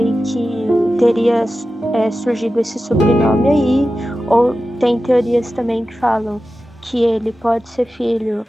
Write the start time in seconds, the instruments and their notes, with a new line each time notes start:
Already playing: upright piano G#2 D#3 C4, nylon-string guitar G#4
0.69 upright piano F4
1.82 upright piano D#4
2.92 upright piano G#1 D#2
2.97 upright piano F3 G#3, nylon-string guitar G#4
3.04 upright piano C4 D#4